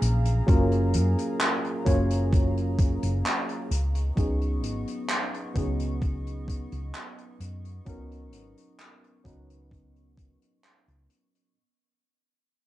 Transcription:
Already playing: F#3 A#3 C#4 F4 G#4 F5 A#5
0.02 A#1, closed hi-hat
0.25 closed hi-hat
0.46 F#1 F#3 A#3 C#4 F4 A#4, kick, closed hi-hat
0.72 closed hi-hat
0.94 F#2, closed hi-hat
1.19 closed hi-hat
1.40 clap, closed hi-hat
1.65 closed hi-hat
1.85 F#1 F#3 A#3 C#4 F4 C#5, kick, closed hi-hat
2.10 closed hi-hat
2.33 kick, closed hi-hat
2.57 closed hi-hat
2.79 kick, closed hi-hat
3.03 F#1, closed hi-hat
3.26 clap, closed hi-hat
3.49 closed hi-hat
3.71 C#2 B3 D#5 C#6, closed hi-hat
3.95 closed hi-hat
4.16 C#2 F#3 B3 C#4 D#4 G#4, kick, closed hi-hat
4.41 closed hi-hat
4.63 G#1, closed hi-hat
4.87 closed hi-hat
5.09 clap, closed hi-hat
5.34 closed hi-hat
5.54 C#2 F#3 B3 C#4 D#4 G#4, kick, closed hi-hat
5.79 closed hi-hat
6.02 kick, closed hi-hat
6.27 closed hi-hat
6.48 kick, closed hi-hat
6.72 C#2, closed hi-hat
6.94 clap, closed hi-hat
7.18 closed hi-hat
7.40 F#2, closed hi-hat
7.65 closed hi-hat
7.85 C#2 F#3 B3 C#4 D#4 A#4, kick, closed hi-hat
8.11 closed hi-hat
8.32 G#1, closed hi-hat
8.57 closed hi-hat
8.79 clap, closed hi-hat
9.04 closed hi-hat
9.24 C#2 F#3 B3 C#4 D#4 B4, kick, closed hi-hat
9.50 closed hi-hat
9.71 kick, closed hi-hat
9.96 closed hi-hat
10.18 kick, closed hi-hat
10.42 closed hi-hat
10.64 clap
10.88 C#2, closed hi-hat
11.10 closed hi-hat
11.35 closed hi-hat

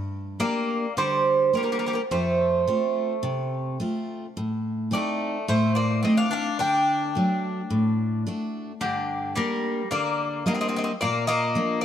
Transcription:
Already playing: G2
0.40 A#3 D4 G4 D5
0.97 D3 G3 C5
1.53 G3 A#3 D4 G4 A#4
1.63 G3 A#4
1.72 G3 A#4
1.79 G3 A#4
1.86 G3 A#4
1.93 G3 A#4
2.11 F2 A3 C5
2.67 A3 C4 F4
3.23 C3
3.80 A3 C4 F4
4.37 A2
4.91 A3 C4 D#4 D5
5.48 A2 A3 C5
5.75 A#3 D5
6.03 A3 C4 D#4 D#5
6.17 D4 F5
6.31 D4 F5
6.59 D3 D4 G5
7.15 F#3 A3 D4
7.70 A2
8.27 A3 D4 F#4
8.81 G2 D3 G4
9.36 G3 A#3 D4 A#4
9.91 D3 A#3 D5
10.46 G3 A#3 D4 D#5
10.54 C4 D#5
10.61 C4 D#5
10.68 C4 D#5
10.76 C4 D#5
10.84 C4 D#5
11.01 A#2 A#3 D5
11.27 A#3 D#5
11.55 F3 A#3 D4

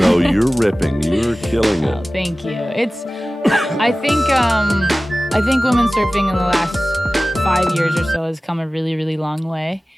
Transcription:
Already playing: G3 G4 A#4 C5 D5
0.01 F1, snare, clap, closed hi-hat
0.19 G1 G3 G4 A#4 D5
0.42 closed hi-hat
0.47 closed hi-hat
0.52 closed hi-hat
0.57 G3, closed hi-hat
0.62 G2 G4 A#4 C5, closed hi-hat
0.73 A#1
0.81 D2 D3 A3 F4 D5, closed hi-hat, swell
1.03 closed hi-hat
1.23 closed hi-hat
1.41 C2 D3 A3 F4 C5, closed hi-hat
1.64 snare, clap, closed hi-hat
1.75 E2
1.83 D2 D3 A3 F4 D5
2.05 closed hi-hat
2.25 closed hi-hat
2.44 A3 A4 D5 E5
3.05 A3 A4 D5 G5
3.46 A3 A4 D5 E5
3.87 A3 A4 D5 E5
4.07 D2 D3 A3 F4 D5 E6, closed hi-hat, crash
4.29 closed hi-hat
4.36 D2, closed hi-hat
4.43 closed hi-hat
4.50 F6, closed hi-hat
4.68 D2 D3 A3 F4 E5, closed hi-hat
4.81 G6
4.90 snare, clap, closed hi-hat
5.09 D3 A3 F4 D5 A6
5.31 D2 F6, closed hi-hat
5.52 closed hi-hat
5.63 D3
5.70 G1 G3 G4 A#4 D5 D6, closed hi-hat
5.93 F1 C6, closed hi-hat
6.03 G1
6.13 D6, closed hi-hat
6.32 G1 G3 G4 A#4 C5 E6
6.54 F1, snare, clap, closed hi-hat
6.72 G1 G3 G4 A#4 D5 F6, closed hi-hat
6.95 G2, closed hi-hat
7.05 G1
7.13 G3 G4 A#4 C5 G6, snare, clap, closed hi-hat
7.34 D2 D3 A3 F4 D5 E6, closed hi-hat
7.56 closed hi-hat
7.63 closed hi-hat
7.67 D3, closed hi-hat
7.76 F6, closed hi-hat
7.94 C2 D3 A3 F4 C5, closed hi-hat
8.07 G6

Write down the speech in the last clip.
No, you're ripping. You're killing it. Oh, thank you. It's I, I think um I think women surfing in the last five years or so has come a really, really long way.